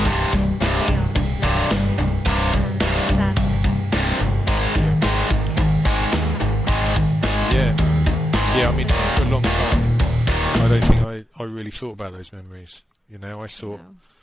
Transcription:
<<
  \new Staff \with { instrumentName = "Distorted electric guitar" } { \clef bass \time 4/4 \key c \minor \tempo 4 = 108 <c, g, c>8 <c, g,>8 <c, g, c>8 <c, g,>8 <c, g,>8 <c, g, c>8 <c, g,>8 <c, g,>8 | <c, g, c>8 <c, g,>8 <c, g, c>8 <c, g,>8 <c, g,>8 <c, g,>8 <c, g, c>8 <c, g,>8 | <aes, ees aes>8 <aes, ees>8 <aes, ees aes>8 <aes, ees>8 <aes, ees>8 <aes, ees aes>8 <aes, ees>8 <aes, ees>8 | <aes, ees aes>8 <aes, ees>8 <aes, ees aes>8 <aes, ees>8 <aes, ees>8 <aes, ees>8 <aes, ees aes>8 <aes, ees>8 |
<ees, bes, ees>8 <ees, bes,>8 <ees, bes, ees>8 <ees, bes,>8 <ees, bes,>8 <ees, bes, ees>8 <ees, bes,>8 <ees, bes,>8 | }
  \new Staff \with { instrumentName = "Picked electric bass" } { \clef bass \time 4/4 \key c \minor c,,8 c,,8 c,,8 c,,8 c,,8 c,,8 g,,8 c,,8 | c,,4 c,,8 c,,8 g,,4 c,,8 g,,8 | aes,,8 aes,,8 aes,,8 aes,,8 aes,,8 aes,,8 ees,8 aes,,8 | aes,,4 aes,,8 aes,,8 ees,4 aes,,8 des,,8 |
ees,,8 ees,,8 ees,,8 ees,,8 ees,,8 ees,,8 bes,,8 ees,,8 | }
  \new DrumStaff \with { instrumentName = "Drums" } \drummode { \time 4/4 <bd rb>8 bd8 <rb sn>8 bd8 <bd rb>8 bd8 <rb sn>4 | <bd rb>8 bd8 <rb sn>8 bd8 <bd rb>8 bd8 <rb sn>4 | <bd rb>8 bd8 <rb sn>8 bd8 <bd rb>8 bd8 <rb sn>4 | <bd rb>8 bd8 <rb sn>8 bd8 <bd rb>8 bd8 <rb sn>4 |
<bd rb>8 bd8 <rb sn>8 bd8 <bd rb>8 bd8 <rb sn>4 | }
>>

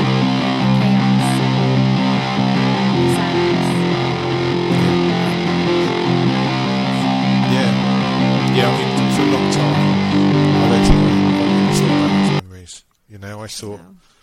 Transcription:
\new Staff \with { instrumentName = "Distorted electric guitar" } { \clef bass \time 4/4 \key c \mixolydian \tempo 4 = 155 <c g c'>8 <c g c'>8 <c g c'>8 <c g c'>8 <c g c'>8 <c g c'>8 <c g c'>8 <c g c'>8 | <c g c'>8 <c g c'>8 <c g c'>8 <c g c'>8 <c g c'>8 <c g c'>8 <c g c'>8 <f, c f>8 | <f, c f>8 <f, c f>8 <f, c f>8 <f, c f>8 <f, c f>8 <f, c f>8 <f, c f>8 <f, c f>8 | <f, c f>8 <f, c f>8 <f, c f>8 <f, c f>8 <f, c f>8 <f, c f>8 <f, c f>8 <f, c f>8 |
<c g c'>8 <c g c'>8 <c g c'>8 <c g c'>8 <c g c'>8 <c g c'>8 <c g c'>8 <c g c'>8 | <c g c'>8 <c g c'>8 <c g c'>8 <c g c'>8 <c g c'>8 <c g c'>8 <c g c'>8 <g, d g>8 | <g, d g>8 <g, d g>8 <g, d g>8 <g, d g>8 <g, d g>8 <g, d g>8 <g, d g>8 <g, d g>8 | <g, d g>8 <g, d g>8 <g, d g>8 <g, d g>8 <g, d g>8 <g, d g>8 <g, d g>8 <g, d g>8 | }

